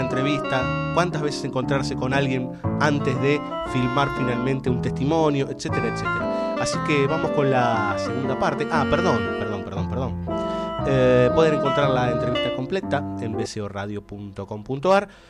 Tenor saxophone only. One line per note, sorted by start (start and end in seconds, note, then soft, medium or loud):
0.00 0.13 E4 medium
0.12 0.43 D#4 medium
0.44 1.07 C#4 medium
3.00 3.18 A3 medium
3.16 3.50 C4 medium
3.50 3.68 E4 medium
3.67 4.52 F4 medium
5.72 6.03 G4 medium
6.05 6.22 F4 medium
6.21 6.55 E4 medium
6.56 6.75 D4 medium
6.73 7.07 C4 medium
7.07 7.26 C#4 medium
7.25 7.60 D4 medium
7.59 7.76 E4 medium
7.75 7.93 F4 medium
7.92 8.08 D4 medium
8.07 8.25 A#3 medium
8.24 8.59 G3 medium
8.58 9.76 A#3 medium
10.30 10.82 E4 medium
10.81 11.64 D#4 medium
11.65 11.82 E4 loud
11.81 12.31 D#4 medium
12.35 12.54 D4 medium